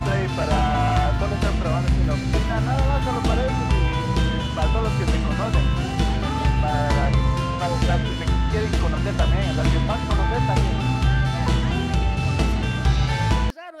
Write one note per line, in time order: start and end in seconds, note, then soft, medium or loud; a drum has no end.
0.00 0.31 C2 loud
0.00 0.51 F4 medium
0.05 0.28 C3 medium
0.05 0.28 F3 medium
0.05 0.28 A3 medium
0.05 0.27 C4 medium
0.05 0.28 F4 loud
0.05 hi-hat pedal medium
0.05 ride medium
0.05 tambourine medium
0.28 0.50 F3 soft
0.28 0.51 A3 soft
0.28 0.51 C4 medium
0.28 0.51 A4 medium
0.28 open hi-hat medium
0.28 tambourine medium
0.39 0.49 D2 medium
0.51 0.70 C2 medium
0.51 0.74 C3 medium
0.51 0.74 F3 medium
0.51 0.73 A3 medium
0.51 0.72 C4 medium
0.51 0.73 E4 medium
0.51 0.74 C5 medium
0.51 kick medium
0.51 snare medium
0.51 hi-hat pedal medium
0.51 ride medium
0.51 tambourine medium
0.73 1.12 A1 medium
0.73 0.96 F3 soft
0.73 0.97 A3 medium
0.73 0.96 C4 medium
0.73 0.95 E4 medium
0.73 0.96 B4 medium
0.73 open hi-hat medium
0.96 1.19 C3 medium
0.96 1.20 F3 medium
0.96 1.20 A3 medium
0.96 1.18 C4 medium
0.96 1.61 F4 medium
0.96 1.19 A4 medium
0.96 kick loud
0.96 hi-hat pedal medium
0.96 ride medium
0.96 tambourine soft
1.19 1.49 D2 medium
1.19 1.42 F3 soft
1.19 1.43 A3 soft
1.19 1.42 C4 medium
1.19 1.62 G4 medium
1.19 open hi-hat medium
1.19 tambourine soft
1.41 1.65 C3 medium
1.41 1.66 F3 medium
1.41 1.66 A3 medium
1.41 kick loud
1.41 snare loud
1.41 hi-hat pedal medium
1.41 ride medium
1.41 tambourine medium
1.45 1.65 C4 medium
1.64 1.85 C2 loud
1.64 1.89 A3 medium
1.64 1.88 C4 medium
1.64 1.88 F4 medium
1.64 open hi-hat medium
1.64 tambourine soft
1.68 1.89 F3 medium
1.88 2.17 C2 loud
1.88 2.11 C3 medium
1.88 2.12 G3 medium
1.88 2.12 C4 medium
1.88 2.10 E4 medium
1.88 2.11 E4 medium
1.88 kick loud
1.88 hi-hat pedal medium
1.88 ride medium
1.88 tambourine medium
2.10 2.33 G3 medium
2.10 2.35 C4 medium
2.10 2.34 E4 medium
2.10 2.33 G4 medium
2.10 open hi-hat medium
2.10 tambourine soft
2.22 2.42 B1 medium
2.33 2.57 C3 medium
2.33 2.57 G3 medium
2.33 2.56 C4 medium
2.33 2.81 E4 medium
2.33 2.55 E4 medium
2.33 2.56 B4 medium
2.33 kick loud
2.33 snare loud
2.33 hi-hat pedal medium
2.33 ride medium
2.33 tambourine medium
2.56 2.95 C2 loud
2.56 2.78 G3 soft
2.56 2.79 C4 soft
2.56 2.79 E4 medium
2.56 2.80 A4 medium
2.56 open hi-hat medium
2.56 tambourine soft
2.79 3.02 C3 medium
2.79 3.02 G3 medium
2.79 3.03 C4 medium
2.79 3.01 E4 medium
2.79 3.02 G4 medium
2.79 3.12 A4 medium
2.79 kick loud
2.79 hi-hat pedal medium
2.79 ride medium
2.79 tambourine soft
3.02 3.22 G2 medium
3.02 3.25 G3 soft
3.02 3.26 C4 medium
3.02 3.25 E4 medium
3.02 3.25 A4 medium
3.02 open hi-hat medium
3.02 tambourine soft
3.13 3.48 G4 loud
3.24 3.44 E2 loud
3.24 3.48 C3 medium
3.24 3.49 G3 medium
3.24 3.48 C4 medium
3.24 3.48 G4 medium
3.24 kick loud
3.24 snare loud
3.24 hi-hat pedal medium
3.24 ride medium
3.24 tambourine loud
3.28 3.46 E4 medium
3.47 3.67 B1 medium
3.47 3.70 G3 soft
3.47 3.71 C4 medium
3.47 3.71 E4 medium
3.47 3.69 A4 medium
3.47 3.71 A4 medium
3.47 open hi-hat medium
3.47 tambourine soft
3.69 4.00 C2 loud
3.69 3.94 C3 medium
3.69 3.94 G3 medium
3.69 3.93 B3 medium
3.69 3.92 E4 medium
3.69 3.93 G4 loud
3.69 3.91 B4 loud
3.69 kick loud
3.69 hi-hat pedal medium
3.69 ride medium
3.69 tambourine soft
3.92 4.17 B3 medium
3.92 4.16 E4 medium
3.92 5.26 B4 medium
3.92 4.16 B4 medium
3.92 open hi-hat medium
3.92 tambourine medium
3.96 4.16 G3 medium
4.05 4.15 B1 loud
4.16 4.36 B1 medium
4.16 4.39 C3 medium
4.16 4.40 G3 medium
4.16 4.39 B3 medium
4.16 4.38 E4 medium
4.16 4.40 C5 medium
4.16 kick loud
4.16 snare loud
4.16 hi-hat pedal medium
4.16 ride medium
4.16 tambourine medium
4.38 4.78 D2 medium
4.38 4.62 G3 soft
4.38 4.62 B3 medium
4.38 4.62 E4 medium
4.38 4.62 B4 medium
4.38 open hi-hat medium
4.38 tambourine soft
4.62 4.85 C3 medium
4.62 4.86 G3 medium
4.62 4.85 B3 medium
4.62 4.83 E4 loud
4.62 4.85 A4 medium
4.62 kick loud
4.62 hi-hat pedal medium
4.62 ride medium
4.85 5.05 C2 medium
4.85 5.07 G3 soft
4.85 5.08 B3 medium
4.85 5.08 E4 medium
4.85 5.28 G4 medium
4.85 open hi-hat medium
4.85 tambourine soft
5.07 5.27 B1 loud
5.07 5.31 C3 medium
5.07 5.31 G3 medium
5.07 5.31 B3 medium
5.07 5.29 E4 medium
5.07 kick loud
5.07 snare loud
5.07 hi-hat pedal medium
5.07 ride medium
5.07 tambourine loud
5.30 5.50 B1 medium
5.30 5.53 G3 medium
5.30 5.53 B3 medium
5.30 5.53 E4 medium
5.30 open hi-hat medium
5.30 tambourine medium
5.53 5.83 C2 loud
5.53 5.76 C3 medium
5.53 5.77 G3 medium
5.53 5.76 C4 medium
5.53 5.77 E4 medium
5.53 5.74 E4 medium
5.53 5.78 C5 loud
5.53 kick loud
5.53 hi-hat pedal medium
5.53 ride medium
5.53 tambourine medium
5.76 5.98 G3 soft
5.76 5.99 C4 medium
5.76 5.99 E4 medium
5.76 5.99 G4 medium
5.76 6.24 G4 medium
5.76 open hi-hat medium
5.76 tambourine medium
5.88 5.98 A1 medium
5.98 6.19 G1 medium
5.98 6.22 C3 medium
5.98 6.22 G3 medium
5.98 6.21 C4 medium
5.98 6.21 E4 medium
5.98 6.22 B4 medium
5.98 kick loud
5.98 snare medium
5.98 hi-hat pedal medium
5.98 ride medium
5.98 tambourine medium
6.21 6.42 D2 medium
6.21 6.44 G3 medium
6.21 6.45 C4 soft
6.21 6.45 E4 soft
6.21 6.90 A4 medium
6.21 6.46 A4 medium
6.21 open hi-hat medium
6.21 tambourine soft
6.45 6.65 C2 medium
6.45 6.68 C3 medium
6.45 6.68 G3 medium
6.45 6.67 C4 medium
6.45 6.66 E4 medium
6.45 6.68 G4 medium
6.45 kick loud
6.45 hi-hat pedal medium
6.45 ride medium
6.67 6.88 B1 medium
6.67 6.89 G3 soft
6.67 6.90 C4 soft
6.67 6.91 E4 medium
6.67 6.91 A4 medium
6.67 open hi-hat medium
6.67 tambourine soft
6.90 7.10 C2 loud
6.90 7.13 C3 medium
6.90 7.14 G3 medium
6.90 7.14 E4 medium
6.90 7.14 G4 medium
6.90 7.14 B4 loud
6.90 kick loud
6.90 snare loud
6.90 hi-hat pedal medium
6.90 ride medium
6.90 tambourine loud
7.13 7.62 C2 loud
7.13 7.35 C4 soft
7.13 7.35 F4 soft
7.13 7.36 A4 medium
7.13 7.37 A4 medium
7.13 7.57 C5 medium
7.13 kick loud
7.13 open hi-hat medium
7.13 tambourine medium
7.35 7.59 C3 medium
7.35 7.59 F3 medium
7.35 7.59 C4 medium
7.35 7.59 F4 medium
7.35 7.60 F4 loud
7.35 7.57 A4 medium
7.35 hi-hat pedal medium
7.35 ride medium
7.35 tambourine medium
7.59 7.81 C4 soft
7.59 7.82 F4 medium
7.59 7.82 A4 medium
7.59 7.83 A4 medium
7.59 open hi-hat medium
7.59 tambourine medium
7.71 7.81 B1 medium
7.81 8.06 C2 medium
7.81 8.05 F3 medium
7.81 8.05 C4 medium
7.81 8.04 F4 medium
7.81 8.02 A4 medium
7.81 8.05 C5 medium
7.81 kick loud
7.81 snare loud
7.81 hi-hat pedal medium
7.81 ride medium
7.81 tambourine medium
8.04 8.44 A1 medium
8.04 8.26 C4 medium
8.04 8.27 F4 medium
8.04 8.27 A4 medium
8.04 8.28 B4 medium
8.04 open hi-hat medium
8.04 tambourine soft
8.27 8.50 C3 loud
8.27 8.51 F3 medium
8.27 8.50 C4 loud
8.27 8.50 F4 medium
8.27 8.50 A4 medium
8.27 8.48 A4 loud
8.27 kick loud
8.27 hi-hat pedal medium
8.27 ride medium
8.49 8.71 E2 medium
8.49 8.72 C4 soft
8.49 8.73 F4 medium
8.49 8.94 G4 medium
8.49 8.73 A4 medium
8.49 open hi-hat medium
8.49 tambourine soft
8.72 8.93 D2 loud
8.72 8.96 F3 medium
8.72 8.96 C4 medium
8.72 8.95 F4 medium
8.72 8.94 A4 medium
8.72 kick loud
8.72 snare loud
8.72 hi-hat pedal medium
8.72 ride medium
8.72 tambourine loud
8.95 9.16 B1 medium
8.95 9.18 C4 medium
8.95 9.20 F4 medium
8.95 9.19 A4 medium
8.95 open hi-hat medium
8.95 tambourine soft
9.18 9.49 C2 loud
9.18 9.42 C3 medium
9.18 9.42 G3 medium
9.18 9.42 C4 loud
9.18 9.42 E4 medium
9.18 9.40 E4 loud
9.18 kick loud
9.18 hi-hat pedal medium
9.18 ride medium
9.18 tambourine medium
9.41 9.63 G3 medium
9.41 9.65 C4 medium
9.41 9.65 E4 medium
9.41 9.65 G4 medium
9.41 open hi-hat medium
9.41 tambourine medium
9.54 9.64 C2 medium
9.64 9.88 C3 medium
9.64 9.85 C3 loud
9.64 9.88 G3 medium
9.64 9.87 C4 medium
9.64 10.12 E4 medium
9.64 9.86 E4 medium
9.64 9.89 B4 medium
9.64 kick loud
9.64 snare loud
9.64 hi-hat pedal medium
9.64 ride medium
9.64 tambourine medium
9.87 10.27 D2 medium
9.87 10.10 G3 soft
9.87 10.11 C4 medium
9.87 10.11 E4 medium
9.87 10.12 A4 medium
9.87 open hi-hat medium
9.87 tambourine soft
10.10 10.34 C3 medium
10.10 10.34 G3 medium
10.10 10.34 C4 medium
10.10 10.32 E4 medium
10.10 10.34 G4 medium
10.10 10.63 A4 loud
10.10 kick loud
10.10 hi-hat pedal medium
10.10 ride medium
10.10 tambourine soft
10.33 10.54 C2 medium
10.33 10.56 G3 soft
10.33 10.56 C4 soft
10.33 10.56 E4 medium
10.33 10.57 A4 medium
10.33 open hi-hat medium
10.33 tambourine soft
10.56 10.76 B1 medium
10.56 10.79 C3 medium
10.56 10.80 G3 medium
10.56 10.79 C4 medium
10.56 10.78 E4 medium
10.56 10.80 G4 medium
10.56 kick loud
10.56 snare loud
10.56 hi-hat pedal medium
10.56 ride medium
10.56 tambourine loud
10.63 10.78 G4 loud
10.78 11.00 B1 loud
10.78 11.02 G3 soft
10.78 11.03 C4 medium
10.78 11.02 E4 medium
10.78 11.50 G4 loud
10.78 11.03 A4 medium
10.78 open hi-hat medium
10.78 tambourine medium
11.02 11.32 C2 loud
11.02 11.25 C3 medium
11.02 11.26 G3 medium
11.02 11.26 B3 medium
11.02 11.25 E4 medium
11.02 11.26 G4 loud
11.02 kick loud
11.02 hi-hat pedal medium
11.02 ride medium
11.02 tambourine medium
11.25 11.48 G3 medium
11.25 11.48 B3 medium
11.25 11.48 E4 medium
11.25 11.48 A4 medium
11.25 open hi-hat medium
11.25 tambourine medium
11.37 11.47 B1 medium
11.47 11.68 B1 loud
11.47 11.71 C3 medium
11.47 11.71 G3 medium
11.47 11.71 B3 medium
11.47 11.71 B4 loud
11.47 11.71 B4 medium
11.47 kick loud
11.47 snare loud
11.47 hi-hat pedal medium
11.47 ride medium
11.47 tambourine medium
11.51 11.69 E4 medium
11.70 11.91 E2 loud
11.70 11.92 G3 soft
11.70 11.92 B3 medium
11.70 11.94 E4 medium
11.70 12.58 G4 loud
11.70 11.94 G4 medium
11.70 open hi-hat medium
11.93 12.13 G1 loud
11.93 12.16 G3 medium
11.93 12.17 B3 medium
11.93 12.16 D4 medium
11.93 12.16 A4 medium
11.93 12.15 A4 loud
11.93 kick loud
11.93 hi-hat pedal medium
11.93 ride medium
12.16 12.36 F1 medium
12.16 12.39 B3 medium
12.16 12.40 D4 soft
12.16 12.39 A4 medium
12.16 12.60 A4 medium
12.16 open hi-hat medium
12.16 tambourine soft
12.39 12.59 G1 medium
12.39 12.62 G3 medium
12.39 12.63 B3 medium
12.39 12.62 D4 medium
12.39 12.61 A4 medium
12.39 kick loud
12.39 snare loud
12.39 hi-hat pedal medium
12.39 ride medium
12.39 tambourine medium
12.62 12.82 B1 medium
12.62 12.86 B3 medium
12.62 12.86 D4 medium
12.62 12.85 G4 medium
12.62 12.85 A4 medium
12.62 open hi-hat medium
12.62 tambourine medium
12.85 13.14 C2 loud
12.85 13.08 E4 medium
12.85 12.92 G4 loud
12.85 kick loud
12.85 crash loud
12.85 tambourine medium
13.07 13.31 G4 medium
13.07 13.30 A4 loud
13.07 open hi-hat medium
13.07 tambourine medium
13.20 13.29 A1 medium
13.31 13.50 G1 loud
13.31 13.50 B4 loud
13.31 13.50 B4 medium
13.31 kick loud
13.31 snare loud
13.31 hi-hat pedal medium
13.31 ride medium
13.31 tambourine medium